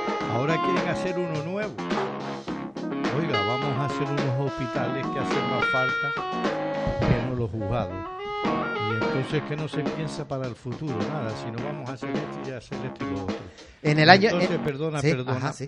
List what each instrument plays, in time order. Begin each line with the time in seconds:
Already playing: horn section F3 D#4 A#4, tenor saxophone G#4
0.07 snare
0.20 picked electric bass C#2, reed electric piano F3 G#3 B3 D#4, kick, closed hi-hat
0.48 reed electric piano F3 G#3 B3 D4, tenor saxophone F4, muted picked electric bass stroke, kick, closed hi-hat
0.56 reed electric piano D#4
0.63 picked electric bass C#3
0.77 picked electric bass C#2, tenor saxophone C#4, snare, clap, closed hi-hat
1.07 closed hi-hat
1.35 kick, closed hi-hat
1.62 muted picked electric bass stroke, kick, closed hi-hat
1.78 picked electric bass F2, closed hi-hat
1.91 picked electric bass C#2, snare, clap, closed hi-hat
2.20 picked electric bass C#2, open hi-hat
2.47 picked electric bass C#2, reed electric piano F3 G#3 B3 D#4, kick, closed hi-hat
2.76 reed electric piano F3 G#3 B3 D4, muted picked electric bass stroke, closed hi-hat
2.83 reed electric piano D#4
2.91 picked electric bass C#3
3.05 picked electric bass C#2, snare, clap, closed hi-hat
3.33 tenor saxophone G#4, closed hi-hat
3.50 closed hi-hat
3.62 picked electric bass C#2, kick, closed hi-hat
3.77 tenor saxophone F4
3.90 picked electric bass C#3, kick, closed hi-hat
4.05 tenor saxophone E4, closed hi-hat
4.18 tenor saxophone C#4, snare, clap, closed hi-hat
4.47 tenor saxophone E4, open hi-hat
4.74 picked electric bass F#1, reed electric piano E3 G#3 A#3 D#4, kick, closed hi-hat
5.03 reed electric piano E3 G#3 A#3 D#4, tenor saxophone F#4, muted picked electric bass stroke, kick, closed hi-hat
5.20 picked electric bass F#2
5.31 picked electric bass F#1, tenor saxophone G#4, snare, clap, closed hi-hat
5.33 clap
5.61 tenor saxophone A#4, closed hi-hat
5.76 closed hi-hat
5.89 kick, closed hi-hat
6.17 tenor saxophone F#4, muted picked electric bass stroke, kick, closed hi-hat
6.32 picked electric bass A#1, closed hi-hat
6.45 picked electric bass G#1, tenor saxophone C#4, snare, clap, closed hi-hat
6.74 picked electric bass G#1, open hi-hat
7.01 picked electric bass F#1, reed electric piano E3 G#3 A#3 D#4, horn section E3 D#4 A#4, kick, snare, crash
7.60 tenor saxophone C#4
7.90 tenor saxophone E4
8.05 tenor saxophone F#4
8.19 tenor saxophone G#4
8.43 picked electric bass F#1, reed electric piano E3 G#3 A#3 D#4, horn section E3 D#4 A#4, kick, snare
8.48 tenor saxophone F#4
8.63 tenor saxophone A#4
8.76 tenor saxophone G#4
8.90 tenor saxophone A#4
9.01 picked electric bass F#1, reed electric piano E3 G#3 A#3 D#4, horn section D#4 A#4, kick, snare, crash
9.30 picked electric bass C#2, kick, closed hi-hat
9.58 muted picked electric bass stroke, kick, closed hi-hat
9.73 picked electric bass C#3
9.86 picked electric bass C#2, snare, closed hi-hat
10.16 closed hi-hat
10.31 closed hi-hat
10.44 kick, closed hi-hat
10.72 muted picked electric bass stroke, kick, closed hi-hat
10.87 picked electric bass F2, closed hi-hat
11.00 picked electric bass C#2, snare, closed hi-hat
11.29 picked electric bass C#2, closed hi-hat
11.58 picked electric bass C#2, kick, closed hi-hat
11.86 muted picked electric bass stroke, closed hi-hat
12.02 picked electric bass C#3
12.14 picked electric bass C#2, snare, closed hi-hat
12.44 closed hi-hat
12.72 picked electric bass C#2, kick, closed hi-hat
13.00 picked electric bass C#3, kick, closed hi-hat
13.16 closed hi-hat
13.28 snare, closed hi-hat
13.58 closed hi-hat
13.86 picked electric bass F#1, reed electric piano E3 G#3 A#3 D#4, kick, closed hi-hat
14.15 muted picked electric bass stroke, kick, closed hi-hat
14.31 picked electric bass F#2
14.43 picked electric bass F#1, snare, closed hi-hat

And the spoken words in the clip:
Ahora quieren hacer uno nuevo. Oiga, vamos a hacer unos hospitales que hacen más falta que no los juzgados. Y entonces que no se piensa para el futuro, nada, sino vamos a hacer esto y a hacer esto y lo otro. En el año... Entonces, eh, perdona, sí, perdona, ajá, sí.